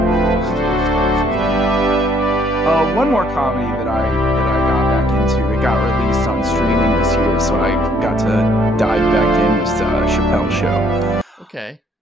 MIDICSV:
0, 0, Header, 1, 2, 480
1, 0, Start_track
1, 0, Key_signature, 0, "major"
1, 0, Tempo, 845070
1, 701, Time_signature, 3, 2, 24, 8
1, 2147, Tempo, 823045
1, 5507, Tempo, 846262
1, 6456, End_track
2, 0, Start_track
2, 0, Title_t, "Pipe organ"
2, 0, Program_c, 0, 19
2, 0, Note_on_c, 0, 26, 83
2, 0, Note_on_c, 0, 38, 89
2, 0, Note_on_c, 0, 53, 79
2, 0, Note_on_c, 0, 57, 72
2, 0, Note_on_c, 0, 60, 76
2, 0, Note_on_c, 0, 71, 127
2, 191, Note_off_c, 0, 71, 0
2, 205, Note_off_c, 0, 60, 0
2, 206, Note_off_c, 0, 26, 0
2, 206, Note_off_c, 0, 38, 0
2, 206, Note_off_c, 0, 53, 0
2, 206, Note_off_c, 0, 57, 0
2, 229, Note_on_c, 0, 72, 117
2, 230, Note_on_c, 0, 54, 61
2, 230, Note_on_c, 0, 62, 69
2, 231, Note_on_c, 0, 26, 81
2, 231, Note_on_c, 0, 66, 91
2, 232, Note_on_c, 0, 57, 67
2, 232, Note_on_c, 0, 69, 87
2, 234, Note_on_c, 0, 38, 83
2, 689, Note_off_c, 0, 72, 0
2, 690, Note_off_c, 0, 26, 0
2, 690, Note_off_c, 0, 54, 0
2, 690, Note_off_c, 0, 62, 0
2, 690, Note_off_c, 0, 66, 0
2, 691, Note_off_c, 0, 57, 0
2, 691, Note_off_c, 0, 69, 0
2, 692, Note_off_c, 0, 38, 0
2, 701, Note_on_c, 0, 76, 118
2, 702, Note_on_c, 0, 43, 81
2, 703, Note_on_c, 0, 31, 76
2, 703, Note_on_c, 0, 55, 68
2, 703, Note_on_c, 0, 59, 64
2, 703, Note_on_c, 0, 67, 101
2, 705, Note_on_c, 0, 71, 99
2, 706, Note_on_c, 0, 62, 64
2, 1170, Note_off_c, 0, 76, 0
2, 1171, Note_off_c, 0, 67, 0
2, 1172, Note_off_c, 0, 71, 0
2, 1192, Note_on_c, 0, 67, 63
2, 1192, Note_on_c, 0, 71, 58
2, 1193, Note_on_c, 0, 74, 81
2, 1654, Note_off_c, 0, 71, 0
2, 1655, Note_off_c, 0, 67, 0
2, 1655, Note_off_c, 0, 74, 0
2, 2126, Note_off_c, 0, 31, 0
2, 2126, Note_off_c, 0, 43, 0
2, 2126, Note_off_c, 0, 55, 0
2, 2126, Note_off_c, 0, 59, 0
2, 2128, Note_off_c, 0, 62, 0
2, 2143, Note_on_c, 0, 24, 75
2, 2145, Note_on_c, 0, 36, 77
2, 2145, Note_on_c, 0, 67, 112
2, 2146, Note_on_c, 0, 55, 63
2, 2147, Note_on_c, 0, 60, 82
2, 2147, Note_on_c, 0, 64, 89
2, 2851, Note_off_c, 0, 67, 0
2, 2852, Note_off_c, 0, 60, 0
2, 2852, Note_off_c, 0, 64, 0
2, 2878, Note_on_c, 0, 71, 109
2, 3081, Note_off_c, 0, 71, 0
2, 3121, Note_on_c, 0, 72, 96
2, 3122, Note_on_c, 0, 64, 71
2, 3123, Note_on_c, 0, 67, 69
2, 3571, Note_off_c, 0, 24, 0
2, 3572, Note_off_c, 0, 36, 0
2, 3573, Note_off_c, 0, 55, 0
2, 3585, Note_off_c, 0, 64, 0
2, 3585, Note_off_c, 0, 72, 0
2, 3586, Note_off_c, 0, 67, 0
2, 3597, Note_on_c, 0, 64, 69
2, 3598, Note_on_c, 0, 28, 79
2, 3599, Note_on_c, 0, 60, 69
2, 3600, Note_on_c, 0, 40, 78
2, 3600, Note_on_c, 0, 71, 124
2, 3601, Note_on_c, 0, 55, 67
2, 4176, Note_off_c, 0, 71, 0
2, 4194, Note_on_c, 0, 67, 108
2, 4294, Note_off_c, 0, 67, 0
2, 4314, Note_on_c, 0, 69, 119
2, 4414, Note_off_c, 0, 69, 0
2, 4429, Note_on_c, 0, 67, 98
2, 4525, Note_off_c, 0, 28, 0
2, 4525, Note_off_c, 0, 64, 0
2, 4526, Note_off_c, 0, 40, 0
2, 4526, Note_off_c, 0, 60, 0
2, 4527, Note_off_c, 0, 55, 0
2, 4530, Note_off_c, 0, 67, 0
2, 4540, Note_on_c, 0, 57, 65
2, 4542, Note_on_c, 0, 33, 79
2, 4542, Note_on_c, 0, 45, 84
2, 4543, Note_on_c, 0, 55, 71
2, 4544, Note_on_c, 0, 69, 127
2, 4546, Note_on_c, 0, 61, 92
2, 4546, Note_on_c, 0, 64, 89
2, 4647, Note_off_c, 0, 69, 0
2, 4648, Note_off_c, 0, 61, 0
2, 4648, Note_off_c, 0, 64, 0
2, 4661, Note_on_c, 0, 67, 100
2, 4764, Note_off_c, 0, 67, 0
2, 4783, Note_on_c, 0, 71, 115
2, 4885, Note_off_c, 0, 71, 0
2, 4905, Note_on_c, 0, 69, 108
2, 5006, Note_off_c, 0, 33, 0
2, 5006, Note_off_c, 0, 45, 0
2, 5006, Note_off_c, 0, 57, 0
2, 5006, Note_off_c, 0, 69, 0
2, 5007, Note_off_c, 0, 55, 0
2, 5020, Note_on_c, 0, 69, 101
2, 5021, Note_on_c, 0, 38, 82
2, 5021, Note_on_c, 0, 53, 71
2, 5021, Note_on_c, 0, 62, 66
2, 5022, Note_on_c, 0, 26, 82
2, 5023, Note_on_c, 0, 57, 75
2, 5023, Note_on_c, 0, 72, 124
2, 5024, Note_on_c, 0, 65, 100
2, 5490, Note_off_c, 0, 38, 0
2, 5490, Note_off_c, 0, 53, 0
2, 5490, Note_off_c, 0, 62, 0
2, 5491, Note_off_c, 0, 26, 0
2, 5491, Note_off_c, 0, 57, 0
2, 5509, Note_on_c, 0, 54, 64
2, 5513, Note_on_c, 0, 57, 66
2, 5514, Note_on_c, 0, 26, 81
2, 5515, Note_on_c, 0, 38, 77
2, 5515, Note_on_c, 0, 62, 65
2, 5720, Note_off_c, 0, 69, 0
2, 5721, Note_off_c, 0, 72, 0
2, 5722, Note_off_c, 0, 65, 0
2, 5735, Note_on_c, 0, 76, 119
2, 5940, Note_off_c, 0, 76, 0
2, 5968, Note_off_c, 0, 54, 0
2, 5970, Note_off_c, 0, 26, 0
2, 5970, Note_off_c, 0, 57, 0
2, 5971, Note_off_c, 0, 38, 0
2, 5971, Note_off_c, 0, 62, 0
2, 5973, Note_on_c, 0, 53, 61
2, 5975, Note_on_c, 0, 31, 74
2, 5975, Note_on_c, 0, 59, 60
2, 5975, Note_on_c, 0, 74, 97
2, 5976, Note_on_c, 0, 55, 60
2, 5978, Note_on_c, 0, 71, 72
2, 5979, Note_on_c, 0, 43, 77
2, 5979, Note_on_c, 0, 67, 67
2, 6079, Note_off_c, 0, 74, 0
2, 6081, Note_off_c, 0, 71, 0
2, 6082, Note_off_c, 0, 67, 0
2, 6098, Note_on_c, 0, 77, 96
2, 6202, Note_off_c, 0, 77, 0
2, 6221, Note_on_c, 0, 76, 111
2, 6325, Note_off_c, 0, 76, 0
2, 6345, Note_on_c, 0, 74, 92
2, 6448, Note_off_c, 0, 53, 0
2, 6449, Note_off_c, 0, 31, 0
2, 6449, Note_off_c, 0, 55, 0
2, 6449, Note_off_c, 0, 59, 0
2, 6449, Note_off_c, 0, 74, 0
2, 6451, Note_off_c, 0, 43, 0
2, 6456, End_track
0, 0, End_of_file